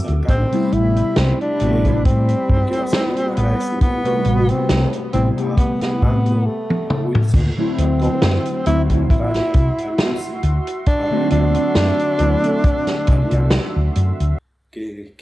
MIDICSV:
0, 0, Header, 1, 7, 480
1, 0, Start_track
1, 0, Tempo, 882353
1, 154, Time_signature, 4, 2, 24, 8
1, 7827, End_track
2, 0, Start_track
2, 0, Title_t, "Analog synth pad"
2, 0, Program_c, 0, 89
2, 0, Note_on_c, 0, 66, 82
2, 0, Note_on_c, 0, 76, 76
2, 0, Note_on_c, 0, 86, 92
2, 134, Note_off_c, 0, 66, 0
2, 134, Note_off_c, 0, 76, 0
2, 136, Note_off_c, 0, 86, 0
2, 158, Note_on_c, 0, 55, 83
2, 158, Note_on_c, 0, 83, 92
2, 3494, Note_off_c, 0, 55, 0
2, 3494, Note_off_c, 0, 83, 0
2, 3996, Note_on_c, 0, 66, 84
2, 3996, Note_on_c, 0, 84, 91
2, 3997, Note_on_c, 0, 76, 77
2, 7813, Note_off_c, 0, 66, 0
2, 7813, Note_off_c, 0, 84, 0
2, 7814, Note_off_c, 0, 76, 0
2, 7827, End_track
3, 0, Start_track
3, 0, Title_t, "Tenor saxophone"
3, 0, Program_c, 1, 66
3, 159, Note_on_c, 1, 60, 110
3, 399, Note_on_c, 1, 64, 103
3, 407, Note_off_c, 1, 60, 0
3, 637, Note_on_c, 1, 60, 102
3, 646, Note_off_c, 1, 64, 0
3, 766, Note_off_c, 1, 60, 0
3, 770, Note_on_c, 1, 62, 108
3, 1095, Note_off_c, 1, 62, 0
3, 1118, Note_on_c, 1, 60, 103
3, 1837, Note_on_c, 1, 59, 94
3, 1845, Note_off_c, 1, 60, 0
3, 2073, Note_off_c, 1, 59, 0
3, 2076, Note_on_c, 1, 59, 103
3, 2445, Note_on_c, 1, 60, 89
3, 2453, Note_off_c, 1, 59, 0
3, 2655, Note_off_c, 1, 60, 0
3, 2793, Note_on_c, 1, 60, 90
3, 2880, Note_off_c, 1, 60, 0
3, 3033, Note_on_c, 1, 59, 91
3, 3155, Note_off_c, 1, 59, 0
3, 3167, Note_on_c, 1, 59, 97
3, 3514, Note_on_c, 1, 57, 82
3, 3522, Note_off_c, 1, 59, 0
3, 3885, Note_off_c, 1, 57, 0
3, 4235, Note_on_c, 1, 60, 99
3, 4693, Note_off_c, 1, 60, 0
3, 4716, Note_on_c, 1, 64, 106
3, 4803, Note_off_c, 1, 64, 0
3, 4955, Note_on_c, 1, 64, 103
3, 5653, Note_off_c, 1, 64, 0
3, 5914, Note_on_c, 1, 62, 119
3, 6137, Note_off_c, 1, 62, 0
3, 6156, Note_on_c, 1, 62, 121
3, 7573, Note_off_c, 1, 62, 0
3, 7827, End_track
4, 0, Start_track
4, 0, Title_t, "Synth keys"
4, 0, Program_c, 2, 88
4, 0, Note_on_c, 2, 50, 73
4, 0, Note_on_c, 2, 54, 69
4, 0, Note_on_c, 2, 57, 66
4, 0, Note_on_c, 2, 60, 69
4, 0, Note_on_c, 2, 69, 85
4, 137, Note_off_c, 2, 50, 0
4, 140, Note_off_c, 2, 54, 0
4, 142, Note_off_c, 2, 57, 0
4, 144, Note_off_c, 2, 60, 0
4, 146, Note_off_c, 2, 69, 0
4, 278, Note_on_c, 2, 48, 94
4, 282, Note_on_c, 2, 55, 86
4, 286, Note_on_c, 2, 57, 88
4, 290, Note_on_c, 2, 59, 86
4, 294, Note_on_c, 2, 64, 104
4, 845, Note_off_c, 2, 48, 0
4, 847, Note_off_c, 2, 55, 0
4, 849, Note_off_c, 2, 57, 0
4, 851, Note_off_c, 2, 59, 0
4, 853, Note_off_c, 2, 64, 0
4, 875, Note_on_c, 2, 48, 90
4, 876, Note_on_c, 2, 55, 82
4, 877, Note_on_c, 2, 57, 81
4, 880, Note_on_c, 2, 59, 84
4, 883, Note_on_c, 2, 66, 98
4, 974, Note_off_c, 2, 48, 0
4, 974, Note_off_c, 2, 55, 0
4, 975, Note_off_c, 2, 57, 0
4, 977, Note_off_c, 2, 59, 0
4, 978, Note_off_c, 2, 66, 0
4, 1003, Note_on_c, 2, 48, 91
4, 1005, Note_on_c, 2, 55, 80
4, 1006, Note_on_c, 2, 57, 83
4, 1008, Note_on_c, 2, 59, 82
4, 1011, Note_on_c, 2, 64, 102
4, 1124, Note_off_c, 2, 48, 0
4, 1125, Note_off_c, 2, 55, 0
4, 1126, Note_off_c, 2, 57, 0
4, 1127, Note_off_c, 2, 59, 0
4, 1128, Note_off_c, 2, 64, 0
4, 2195, Note_on_c, 2, 48, 99
4, 2199, Note_on_c, 2, 55, 90
4, 2203, Note_on_c, 2, 57, 88
4, 2207, Note_on_c, 2, 71, 88
4, 2212, Note_on_c, 2, 66, 111
4, 2763, Note_off_c, 2, 48, 0
4, 2765, Note_off_c, 2, 55, 0
4, 2767, Note_off_c, 2, 57, 0
4, 2769, Note_off_c, 2, 71, 0
4, 2772, Note_off_c, 2, 66, 0
4, 2789, Note_on_c, 2, 48, 93
4, 2791, Note_on_c, 2, 55, 82
4, 2793, Note_on_c, 2, 57, 82
4, 2795, Note_on_c, 2, 59, 84
4, 2797, Note_on_c, 2, 64, 100
4, 2891, Note_off_c, 2, 48, 0
4, 2892, Note_off_c, 2, 55, 0
4, 2893, Note_off_c, 2, 57, 0
4, 2894, Note_off_c, 2, 59, 0
4, 2895, Note_off_c, 2, 64, 0
4, 2913, Note_on_c, 2, 48, 78
4, 2919, Note_on_c, 2, 55, 70
4, 2922, Note_on_c, 2, 57, 68
4, 2926, Note_on_c, 2, 59, 69
4, 2931, Note_on_c, 2, 67, 85
4, 3509, Note_off_c, 2, 48, 0
4, 3511, Note_off_c, 2, 55, 0
4, 3513, Note_off_c, 2, 57, 0
4, 3515, Note_off_c, 2, 59, 0
4, 3517, Note_off_c, 2, 67, 0
4, 4116, Note_on_c, 2, 50, 96
4, 4121, Note_on_c, 2, 54, 85
4, 4125, Note_on_c, 2, 57, 87
4, 4128, Note_on_c, 2, 60, 88
4, 4133, Note_on_c, 2, 64, 106
4, 4684, Note_off_c, 2, 50, 0
4, 4686, Note_off_c, 2, 54, 0
4, 4688, Note_off_c, 2, 57, 0
4, 4690, Note_off_c, 2, 60, 0
4, 4692, Note_off_c, 2, 64, 0
4, 4708, Note_on_c, 2, 50, 95
4, 4711, Note_on_c, 2, 54, 84
4, 4713, Note_on_c, 2, 57, 83
4, 4714, Note_on_c, 2, 60, 82
4, 4718, Note_on_c, 2, 66, 100
4, 4810, Note_off_c, 2, 50, 0
4, 4812, Note_off_c, 2, 54, 0
4, 4813, Note_off_c, 2, 57, 0
4, 4814, Note_off_c, 2, 60, 0
4, 4815, Note_off_c, 2, 66, 0
4, 4841, Note_on_c, 2, 50, 90
4, 4843, Note_on_c, 2, 54, 82
4, 4845, Note_on_c, 2, 57, 80
4, 4848, Note_on_c, 2, 60, 82
4, 4849, Note_on_c, 2, 64, 104
4, 4963, Note_off_c, 2, 50, 0
4, 4965, Note_off_c, 2, 54, 0
4, 4966, Note_off_c, 2, 57, 0
4, 4967, Note_off_c, 2, 60, 0
4, 4968, Note_off_c, 2, 64, 0
4, 6037, Note_on_c, 2, 50, 102
4, 6041, Note_on_c, 2, 54, 91
4, 6044, Note_on_c, 2, 57, 92
4, 6050, Note_on_c, 2, 60, 90
4, 6053, Note_on_c, 2, 66, 111
4, 6604, Note_off_c, 2, 50, 0
4, 6606, Note_off_c, 2, 54, 0
4, 6608, Note_off_c, 2, 57, 0
4, 6611, Note_off_c, 2, 60, 0
4, 6612, Note_off_c, 2, 66, 0
4, 6632, Note_on_c, 2, 50, 91
4, 6633, Note_on_c, 2, 54, 86
4, 6635, Note_on_c, 2, 57, 88
4, 6638, Note_on_c, 2, 60, 85
4, 6639, Note_on_c, 2, 64, 102
4, 6732, Note_off_c, 2, 50, 0
4, 6733, Note_off_c, 2, 54, 0
4, 6734, Note_off_c, 2, 57, 0
4, 6735, Note_off_c, 2, 60, 0
4, 6736, Note_off_c, 2, 64, 0
4, 6760, Note_on_c, 2, 50, 76
4, 6763, Note_on_c, 2, 54, 73
4, 6768, Note_on_c, 2, 57, 70
4, 6771, Note_on_c, 2, 60, 71
4, 6776, Note_on_c, 2, 69, 87
4, 7819, Note_off_c, 2, 50, 0
4, 7820, Note_off_c, 2, 54, 0
4, 7823, Note_off_c, 2, 57, 0
4, 7825, Note_off_c, 2, 60, 0
4, 7827, Note_off_c, 2, 69, 0
4, 7827, End_track
5, 0, Start_track
5, 0, Title_t, "Fretless electric bass"
5, 0, Program_c, 3, 35
5, 45, Note_on_c, 3, 38, 83
5, 111, Note_off_c, 3, 38, 0
5, 156, Note_on_c, 3, 33, 99
5, 234, Note_off_c, 3, 33, 0
5, 394, Note_on_c, 3, 33, 96
5, 547, Note_off_c, 3, 33, 0
5, 635, Note_on_c, 3, 36, 102
5, 713, Note_off_c, 3, 36, 0
5, 875, Note_on_c, 3, 33, 92
5, 1119, Note_on_c, 3, 45, 82
5, 1127, Note_off_c, 3, 33, 0
5, 1269, Note_off_c, 3, 45, 0
5, 1357, Note_on_c, 3, 43, 102
5, 1434, Note_off_c, 3, 43, 0
5, 1835, Note_on_c, 3, 33, 97
5, 1913, Note_off_c, 3, 33, 0
5, 2313, Note_on_c, 3, 33, 98
5, 2442, Note_off_c, 3, 33, 0
5, 2555, Note_on_c, 3, 36, 102
5, 2633, Note_off_c, 3, 36, 0
5, 2795, Note_on_c, 3, 33, 93
5, 2873, Note_off_c, 3, 33, 0
5, 3278, Note_on_c, 3, 45, 80
5, 3516, Note_off_c, 3, 45, 0
5, 3992, Note_on_c, 3, 38, 101
5, 4072, Note_off_c, 3, 38, 0
5, 4233, Note_on_c, 3, 38, 98
5, 4386, Note_off_c, 3, 38, 0
5, 4473, Note_on_c, 3, 42, 105
5, 4552, Note_off_c, 3, 42, 0
5, 4712, Note_on_c, 3, 38, 93
5, 4952, Note_off_c, 3, 38, 0
5, 4952, Note_on_c, 3, 33, 84
5, 5106, Note_off_c, 3, 33, 0
5, 5193, Note_on_c, 3, 36, 106
5, 5272, Note_off_c, 3, 36, 0
5, 5674, Note_on_c, 3, 38, 98
5, 5753, Note_off_c, 3, 38, 0
5, 6155, Note_on_c, 3, 38, 98
5, 6281, Note_off_c, 3, 38, 0
5, 6393, Note_on_c, 3, 42, 101
5, 6472, Note_off_c, 3, 42, 0
5, 6632, Note_on_c, 3, 38, 97
5, 6712, Note_off_c, 3, 38, 0
5, 7117, Note_on_c, 3, 36, 88
5, 7194, Note_off_c, 3, 36, 0
5, 7245, Note_on_c, 3, 36, 104
5, 7381, Note_off_c, 3, 36, 0
5, 7485, Note_on_c, 3, 38, 84
5, 7551, Note_off_c, 3, 38, 0
5, 7595, Note_on_c, 3, 42, 94
5, 7673, Note_off_c, 3, 42, 0
5, 7725, Note_on_c, 3, 38, 86
5, 7791, Note_off_c, 3, 38, 0
5, 7827, End_track
6, 0, Start_track
6, 0, Title_t, "Muted fretless electric bass strokes"
6, 2446, Note_on_c, 9, 29, 43
6, 2500, Note_off_c, 9, 29, 0
6, 7827, End_track
7, 0, Start_track
7, 0, Title_t, "Drums"
7, 42, Note_on_c, 9, 42, 51
7, 96, Note_off_c, 9, 42, 0
7, 154, Note_on_c, 9, 42, 95
7, 155, Note_on_c, 9, 36, 111
7, 209, Note_off_c, 9, 42, 0
7, 210, Note_off_c, 9, 36, 0
7, 285, Note_on_c, 9, 42, 54
7, 339, Note_off_c, 9, 42, 0
7, 394, Note_on_c, 9, 42, 69
7, 448, Note_off_c, 9, 42, 0
7, 525, Note_on_c, 9, 42, 56
7, 579, Note_off_c, 9, 42, 0
7, 631, Note_on_c, 9, 42, 100
7, 632, Note_on_c, 9, 38, 120
7, 685, Note_off_c, 9, 42, 0
7, 687, Note_off_c, 9, 38, 0
7, 766, Note_on_c, 9, 42, 54
7, 821, Note_off_c, 9, 42, 0
7, 868, Note_on_c, 9, 42, 74
7, 922, Note_off_c, 9, 42, 0
7, 1004, Note_on_c, 9, 36, 58
7, 1005, Note_on_c, 9, 42, 51
7, 1059, Note_off_c, 9, 36, 0
7, 1060, Note_off_c, 9, 42, 0
7, 1116, Note_on_c, 9, 42, 93
7, 1118, Note_on_c, 9, 36, 116
7, 1170, Note_off_c, 9, 42, 0
7, 1172, Note_off_c, 9, 36, 0
7, 1243, Note_on_c, 9, 42, 54
7, 1298, Note_off_c, 9, 42, 0
7, 1357, Note_on_c, 9, 36, 93
7, 1412, Note_off_c, 9, 36, 0
7, 1483, Note_on_c, 9, 42, 56
7, 1537, Note_off_c, 9, 42, 0
7, 1593, Note_on_c, 9, 38, 122
7, 1598, Note_on_c, 9, 42, 98
7, 1647, Note_off_c, 9, 38, 0
7, 1652, Note_off_c, 9, 42, 0
7, 1722, Note_on_c, 9, 42, 62
7, 1776, Note_off_c, 9, 42, 0
7, 1831, Note_on_c, 9, 42, 82
7, 1885, Note_off_c, 9, 42, 0
7, 1961, Note_on_c, 9, 42, 57
7, 2015, Note_off_c, 9, 42, 0
7, 2072, Note_on_c, 9, 42, 93
7, 2074, Note_on_c, 9, 36, 109
7, 2127, Note_off_c, 9, 42, 0
7, 2128, Note_off_c, 9, 36, 0
7, 2203, Note_on_c, 9, 42, 55
7, 2258, Note_off_c, 9, 42, 0
7, 2310, Note_on_c, 9, 42, 72
7, 2364, Note_off_c, 9, 42, 0
7, 2441, Note_on_c, 9, 42, 56
7, 2495, Note_off_c, 9, 42, 0
7, 2552, Note_on_c, 9, 38, 113
7, 2552, Note_on_c, 9, 42, 99
7, 2607, Note_off_c, 9, 38, 0
7, 2607, Note_off_c, 9, 42, 0
7, 2681, Note_on_c, 9, 42, 59
7, 2736, Note_off_c, 9, 42, 0
7, 2791, Note_on_c, 9, 42, 73
7, 2845, Note_off_c, 9, 42, 0
7, 2926, Note_on_c, 9, 42, 53
7, 2980, Note_off_c, 9, 42, 0
7, 3033, Note_on_c, 9, 36, 108
7, 3033, Note_on_c, 9, 42, 103
7, 3087, Note_off_c, 9, 36, 0
7, 3087, Note_off_c, 9, 42, 0
7, 3162, Note_on_c, 9, 42, 57
7, 3166, Note_on_c, 9, 38, 32
7, 3217, Note_off_c, 9, 42, 0
7, 3220, Note_off_c, 9, 38, 0
7, 3277, Note_on_c, 9, 36, 94
7, 3332, Note_off_c, 9, 36, 0
7, 3404, Note_on_c, 9, 42, 54
7, 3459, Note_off_c, 9, 42, 0
7, 3646, Note_on_c, 9, 48, 48
7, 3700, Note_off_c, 9, 48, 0
7, 3754, Note_on_c, 9, 47, 76
7, 3809, Note_off_c, 9, 47, 0
7, 3889, Note_on_c, 9, 45, 83
7, 3943, Note_off_c, 9, 45, 0
7, 3992, Note_on_c, 9, 36, 116
7, 3992, Note_on_c, 9, 49, 107
7, 3995, Note_on_c, 9, 42, 95
7, 4047, Note_off_c, 9, 36, 0
7, 4047, Note_off_c, 9, 49, 0
7, 4049, Note_off_c, 9, 42, 0
7, 4234, Note_on_c, 9, 42, 93
7, 4288, Note_off_c, 9, 42, 0
7, 4360, Note_on_c, 9, 42, 67
7, 4415, Note_off_c, 9, 42, 0
7, 4471, Note_on_c, 9, 38, 127
7, 4473, Note_on_c, 9, 42, 94
7, 4525, Note_off_c, 9, 38, 0
7, 4528, Note_off_c, 9, 42, 0
7, 4599, Note_on_c, 9, 42, 61
7, 4653, Note_off_c, 9, 42, 0
7, 4710, Note_on_c, 9, 42, 88
7, 4764, Note_off_c, 9, 42, 0
7, 4839, Note_on_c, 9, 42, 71
7, 4841, Note_on_c, 9, 36, 62
7, 4894, Note_off_c, 9, 42, 0
7, 4895, Note_off_c, 9, 36, 0
7, 4951, Note_on_c, 9, 36, 124
7, 4954, Note_on_c, 9, 42, 84
7, 5006, Note_off_c, 9, 36, 0
7, 5009, Note_off_c, 9, 42, 0
7, 5082, Note_on_c, 9, 42, 58
7, 5084, Note_on_c, 9, 38, 35
7, 5136, Note_off_c, 9, 42, 0
7, 5138, Note_off_c, 9, 38, 0
7, 5188, Note_on_c, 9, 42, 86
7, 5193, Note_on_c, 9, 36, 110
7, 5243, Note_off_c, 9, 42, 0
7, 5248, Note_off_c, 9, 36, 0
7, 5322, Note_on_c, 9, 42, 68
7, 5377, Note_off_c, 9, 42, 0
7, 5429, Note_on_c, 9, 42, 95
7, 5432, Note_on_c, 9, 38, 109
7, 5483, Note_off_c, 9, 42, 0
7, 5486, Note_off_c, 9, 38, 0
7, 5672, Note_on_c, 9, 42, 87
7, 5727, Note_off_c, 9, 42, 0
7, 5803, Note_on_c, 9, 42, 76
7, 5858, Note_off_c, 9, 42, 0
7, 5908, Note_on_c, 9, 42, 82
7, 5912, Note_on_c, 9, 36, 117
7, 5963, Note_off_c, 9, 42, 0
7, 5966, Note_off_c, 9, 36, 0
7, 6149, Note_on_c, 9, 42, 88
7, 6204, Note_off_c, 9, 42, 0
7, 6280, Note_on_c, 9, 42, 75
7, 6335, Note_off_c, 9, 42, 0
7, 6393, Note_on_c, 9, 38, 116
7, 6396, Note_on_c, 9, 42, 86
7, 6447, Note_off_c, 9, 38, 0
7, 6450, Note_off_c, 9, 42, 0
7, 6524, Note_on_c, 9, 42, 55
7, 6578, Note_off_c, 9, 42, 0
7, 6629, Note_on_c, 9, 42, 85
7, 6684, Note_off_c, 9, 42, 0
7, 6765, Note_on_c, 9, 42, 66
7, 6819, Note_off_c, 9, 42, 0
7, 6874, Note_on_c, 9, 42, 93
7, 6877, Note_on_c, 9, 36, 121
7, 6929, Note_off_c, 9, 42, 0
7, 6931, Note_off_c, 9, 36, 0
7, 7001, Note_on_c, 9, 38, 35
7, 7001, Note_on_c, 9, 42, 58
7, 7055, Note_off_c, 9, 42, 0
7, 7056, Note_off_c, 9, 38, 0
7, 7110, Note_on_c, 9, 42, 94
7, 7117, Note_on_c, 9, 36, 102
7, 7165, Note_off_c, 9, 42, 0
7, 7171, Note_off_c, 9, 36, 0
7, 7241, Note_on_c, 9, 42, 68
7, 7296, Note_off_c, 9, 42, 0
7, 7347, Note_on_c, 9, 38, 127
7, 7354, Note_on_c, 9, 42, 86
7, 7401, Note_off_c, 9, 38, 0
7, 7409, Note_off_c, 9, 42, 0
7, 7592, Note_on_c, 9, 42, 89
7, 7646, Note_off_c, 9, 42, 0
7, 7726, Note_on_c, 9, 42, 65
7, 7780, Note_off_c, 9, 42, 0
7, 7827, End_track
0, 0, End_of_file